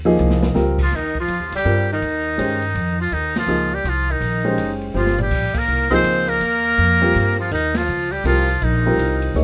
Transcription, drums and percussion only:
0.18 hi-hat pedal medium
0.30 snare medium
0.43 snare medium
0.55 snare medium
0.78 kick medium
0.78 crash medium
0.92 snare soft
1.15 kick medium
1.28 hi-hat pedal soft
1.28 ride medium
1.52 ride medium
1.65 hi-hat pedal medium
2.02 ride medium
2.39 hi-hat pedal medium
2.39 ride medium
2.62 ride soft
2.75 ride medium
3.12 ride medium
3.36 snare medium
3.36 ride medium
3.48 hi-hat pedal medium
3.85 hi-hat pedal medium
3.85 ride medium
4.21 ride medium
4.58 hi-hat pedal soft
4.58 ride medium
4.81 ride soft
4.95 snare soft
5.07 snare medium
5.18 floor tom medium
5.31 kick medium
5.31 crash medium
5.54 kick medium
5.54 ride medium
5.68 hi-hat pedal medium
5.91 kick medium
5.91 ride soft
6.04 hi-hat pedal medium
6.04 ride medium
6.28 ride soft
6.41 ride medium
6.77 ride medium
7.14 hi-hat pedal medium
7.14 ride medium
7.51 ride medium
7.75 snare medium
7.75 ride medium
7.88 hi-hat pedal medium
8.12 ride soft
8.25 hi-hat pedal medium
8.25 ride medium
8.49 ride soft
8.62 ride medium
8.99 hi-hat pedal soft
8.99 ride medium
9.22 ride medium
9.36 hi-hat pedal medium

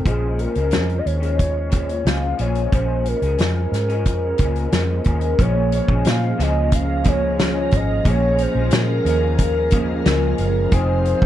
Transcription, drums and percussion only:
0.05 kick loud
0.05 closed hi-hat medium
0.39 closed hi-hat medium
0.55 closed hi-hat soft
0.71 snare medium
0.71 closed hi-hat medium
0.89 closed hi-hat soft
1.07 closed hi-hat medium
1.23 closed hi-hat soft
1.39 kick medium
1.39 closed hi-hat medium
1.71 kick medium
1.71 closed hi-hat medium
1.89 closed hi-hat soft
2.06 snare loud
2.06 closed hi-hat medium
2.39 closed hi-hat medium
2.55 closed hi-hat soft
2.72 kick medium
2.72 closed hi-hat medium
3.05 closed hi-hat medium
3.22 closed hi-hat medium
3.38 snare medium
3.38 closed hi-hat medium
3.73 snare soft
3.73 closed hi-hat medium
3.89 closed hi-hat soft
4.05 kick medium
4.05 closed hi-hat medium
4.38 kick medium
4.38 closed hi-hat medium
4.55 closed hi-hat soft
4.72 snare loud
4.72 closed hi-hat medium
5.04 kick medium
5.04 closed hi-hat medium
5.21 closed hi-hat medium
5.39 kick loud
5.39 closed hi-hat medium
5.72 closed hi-hat medium
5.88 kick medium
6.05 snare loud
6.05 closed hi-hat medium
6.40 snare soft
6.40 closed hi-hat medium
6.72 kick medium
6.72 closed hi-hat loud
7.04 kick medium
7.04 closed hi-hat medium
7.39 snare loud
7.39 closed hi-hat medium
7.71 kick medium
7.71 closed hi-hat medium
8.05 kick loud
8.05 closed hi-hat medium
8.38 closed hi-hat medium
8.71 snare loud
8.71 closed hi-hat medium
9.06 closed hi-hat medium
9.38 kick medium
9.38 closed hi-hat loud
9.71 kick loud
9.71 closed hi-hat loud
10.05 snare loud
10.05 closed hi-hat medium
10.38 closed hi-hat medium
10.72 kick loud
10.72 closed hi-hat medium
11.05 closed hi-hat medium
11.22 kick medium

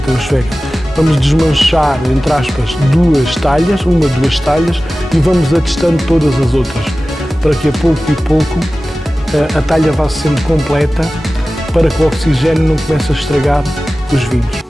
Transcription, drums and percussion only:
0.08 open hi-hat loud
0.19 closed hi-hat soft
0.30 kick loud
0.30 closed hi-hat medium
0.41 closed hi-hat soft
0.52 snare medium
0.52 open hi-hat loud
0.63 closed hi-hat soft
0.74 kick loud
0.74 snare loud
0.74 closed hi-hat medium
0.85 closed hi-hat soft
0.95 open hi-hat loud
1.06 closed hi-hat soft
1.17 kick loud
1.17 closed hi-hat medium
1.28 closed hi-hat soft
1.39 kick medium
1.39 snare medium
1.39 open hi-hat loud
1.50 closed hi-hat soft
1.61 kick loud
1.61 snare loud
1.61 closed hi-hat medium
1.72 closed hi-hat soft
1.83 open hi-hat loud
1.94 closed hi-hat soft
2.05 kick loud
2.05 closed hi-hat medium
2.16 closed hi-hat soft
2.27 snare medium
2.27 open hi-hat loud
2.38 closed hi-hat soft
2.49 kick loud
2.49 snare loud
2.49 closed hi-hat medium
2.60 closed hi-hat soft
2.71 open hi-hat medium
2.82 closed hi-hat soft
2.93 kick loud
2.93 closed hi-hat medium
3.04 closed hi-hat soft
3.14 open hi-hat loud
3.25 closed hi-hat soft
3.36 kick loud
3.36 snare loud
3.36 closed hi-hat medium
3.47 closed hi-hat soft
3.58 open hi-hat loud
3.69 closed hi-hat soft
3.80 kick loud
3.80 closed hi-hat medium
3.91 closed hi-hat soft
4.02 open hi-hat loud
4.13 closed hi-hat soft
4.24 kick loud
4.24 snare loud
4.24 closed hi-hat medium
4.35 closed hi-hat soft
4.46 open hi-hat medium
4.57 closed hi-hat soft
4.68 kick loud
4.68 closed hi-hat medium
4.79 closed hi-hat soft
4.90 kick medium
4.90 open hi-hat loud
5.01 closed hi-hat soft
5.12 kick loud
5.12 snare loud
5.12 closed hi-hat medium
5.23 closed hi-hat soft
5.33 open hi-hat medium
5.44 closed hi-hat soft
5.55 kick loud
5.55 closed hi-hat loud
5.66 closed hi-hat soft
5.77 snare medium
5.77 open hi-hat loud
5.88 closed hi-hat soft
5.99 kick loud
5.99 snare loud
5.99 closed hi-hat loud
6.10 closed hi-hat soft
6.21 open hi-hat medium
6.32 closed hi-hat soft
6.43 kick loud
6.43 closed hi-hat medium
6.54 closed hi-hat soft
6.65 open hi-hat loud
6.76 closed hi-hat soft
6.87 kick loud
6.87 snare loud
6.87 closed hi-hat loud
6.98 closed hi-hat soft
7.09 open hi-hat medium
7.20 closed hi-hat soft
7.30 kick loud
7.30 closed hi-hat loud
7.42 closed hi-hat soft
7.52 open hi-hat loud
7.63 closed hi-hat soft
7.74 kick loud
7.74 snare loud
7.74 closed hi-hat loud
7.85 closed hi-hat soft
7.96 open hi-hat medium
8.07 closed hi-hat soft
8.18 kick loud
8.18 closed hi-hat loud
8.29 closed hi-hat soft
8.40 kick medium
8.40 snare medium
8.40 open hi-hat loud
8.51 closed hi-hat soft
8.62 kick loud
8.62 snare loud
8.62 closed hi-hat loud
8.73 closed hi-hat soft
8.84 open hi-hat medium
8.95 closed hi-hat soft
9.06 kick loud
9.06 closed hi-hat loud
9.17 closed hi-hat soft
9.28 snare medium
9.28 open hi-hat loud
9.39 closed hi-hat soft
9.49 kick loud
9.49 snare loud
9.49 closed hi-hat medium
9.60 closed hi-hat soft
9.71 open hi-hat loud
9.82 closed hi-hat soft
9.93 kick loud
9.93 closed hi-hat loud
10.04 closed hi-hat soft
10.15 open hi-hat loud
10.26 closed hi-hat soft
10.37 kick loud
10.37 snare loud
10.37 closed hi-hat loud
10.48 closed hi-hat soft
10.59 open hi-hat medium
10.70 closed hi-hat soft
10.81 kick loud
10.81 closed hi-hat medium
10.92 closed hi-hat soft
11.03 open hi-hat loud
11.14 closed hi-hat soft
11.25 kick loud
11.25 snare loud
11.25 closed hi-hat medium
11.36 closed hi-hat soft
11.46 open hi-hat loud
11.57 closed hi-hat soft
11.68 kick loud
11.68 closed hi-hat medium
11.79 closed hi-hat soft
11.90 kick medium
11.90 open hi-hat loud
12.01 closed hi-hat soft
12.12 kick loud
12.12 snare loud
12.12 closed hi-hat loud
12.23 closed hi-hat soft
12.34 open hi-hat medium
12.45 closed hi-hat soft
12.56 kick loud
12.56 closed hi-hat medium
12.67 closed hi-hat soft
12.78 snare medium
12.78 open hi-hat loud
12.89 closed hi-hat soft
13.00 kick loud
13.00 snare loud
13.00 closed hi-hat medium
13.11 closed hi-hat soft
13.22 open hi-hat loud
13.44 kick loud
13.44 closed hi-hat medium
13.55 closed hi-hat soft
13.65 open hi-hat loud
13.76 closed hi-hat soft
13.87 kick loud
13.87 snare loud
13.87 closed hi-hat loud
13.98 closed hi-hat soft
14.09 open hi-hat loud
14.20 closed hi-hat soft
14.31 kick loud
14.31 closed hi-hat medium
14.42 closed hi-hat soft
14.53 snare medium
14.53 open hi-hat loud

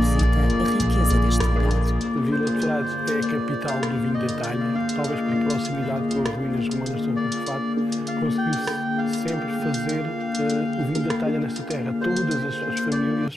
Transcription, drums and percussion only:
0.19 kick loud
0.19 closed hi-hat medium
0.50 closed hi-hat soft
0.80 kick loud
0.80 closed hi-hat medium
1.10 closed hi-hat soft
1.40 kick loud
1.40 cross-stick medium
1.40 closed hi-hat medium
1.71 closed hi-hat soft
2.01 closed hi-hat soft
2.47 closed hi-hat soft
2.62 closed hi-hat soft
3.07 closed hi-hat soft
3.22 closed hi-hat soft
3.68 closed hi-hat soft
3.83 cross-stick medium
3.83 closed hi-hat soft
4.29 closed hi-hat soft
4.44 closed hi-hat soft
4.89 closed hi-hat soft
5.04 closed hi-hat soft
5.50 closed hi-hat soft
5.65 closed hi-hat soft
6.11 closed hi-hat soft
6.26 cross-stick medium
6.26 closed hi-hat soft
6.71 closed hi-hat soft
6.86 closed hi-hat soft
7.32 closed hi-hat soft
7.46 closed hi-hat soft
7.92 closed hi-hat soft
8.07 closed hi-hat soft
8.53 closed hi-hat soft
8.67 cross-stick medium
8.67 closed hi-hat soft
9.13 closed hi-hat soft
9.28 closed hi-hat soft
9.74 closed hi-hat soft
9.89 closed hi-hat soft
10.35 closed hi-hat soft
10.50 closed hi-hat soft
10.95 closed hi-hat soft
11.10 cross-stick medium
11.10 closed hi-hat soft
11.56 closed hi-hat soft
11.71 closed hi-hat soft
12.16 closed hi-hat soft
12.31 closed hi-hat soft
12.77 closed hi-hat soft
12.92 closed hi-hat soft

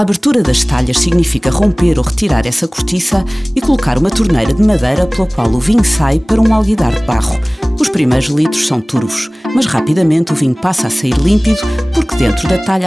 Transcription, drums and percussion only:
0.45 kick loud
0.45 crash medium
0.45 shaker medium
0.63 shaker medium
0.78 closed hi-hat medium
0.78 shaker medium
0.96 shaker medium
1.12 cross-stick loud
1.12 shaker medium
1.30 shaker medium
1.45 closed hi-hat medium
1.45 shaker medium
1.63 cross-stick medium
1.63 shaker medium
1.78 kick medium
1.78 shaker medium
1.96 shaker soft
2.12 closed hi-hat medium
2.12 shaker soft
2.29 kick loud
2.29 shaker medium
2.45 shaker medium
2.63 shaker soft
2.78 kick loud
2.78 closed hi-hat medium
2.78 shaker soft
2.96 shaker medium
3.12 kick loud
3.12 shaker medium
3.30 shaker medium
3.45 closed hi-hat medium
3.45 shaker medium
3.63 shaker medium
3.79 cross-stick loud
3.79 shaker medium
3.96 shaker medium
4.12 closed hi-hat medium
4.12 shaker soft
4.29 cross-stick medium
4.29 shaker medium
4.45 kick medium
4.45 shaker medium
4.63 shaker soft
4.79 closed hi-hat medium
4.79 shaker soft
4.96 kick loud
4.96 shaker medium
5.12 cross-stick medium
5.12 shaker medium
5.30 shaker soft
5.45 kick loud
5.45 closed hi-hat medium
5.45 shaker soft
5.63 shaker medium
5.78 kick loud
5.78 shaker medium
5.96 shaker medium
6.12 closed hi-hat medium
6.12 shaker medium
6.30 shaker medium
6.45 cross-stick medium
6.45 shaker medium
6.63 shaker medium
6.79 closed hi-hat medium
6.79 shaker medium
6.96 cross-stick medium
6.96 shaker medium
7.12 kick medium
7.12 shaker medium
7.29 shaker medium
7.45 closed hi-hat medium
7.45 shaker soft
7.63 kick loud
7.63 shaker medium
7.78 shaker medium
7.96 shaker soft
8.11 kick loud
8.11 closed hi-hat medium
8.11 shaker soft
8.29 shaker medium
11.12 kick loud
11.12 crash loud
11.12 shaker medium
11.30 shaker medium
11.45 closed hi-hat medium
11.45 shaker medium
11.63 shaker medium
11.78 cross-stick loud
11.78 shaker medium
11.96 shaker medium
12.12 closed hi-hat medium
12.12 shaker medium
12.29 cross-stick medium
12.29 shaker medium
12.45 kick medium
12.45 shaker medium
12.63 shaker soft

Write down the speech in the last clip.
abertura das talhas significa romper ou retirar essa cortiça e colocar uma torneira de madeira pela qual o vinho sai para um alguidar de barro. Os primeiros litros são turvos, mas rapidamente o vinho passa a sair límpido porque dentro da talha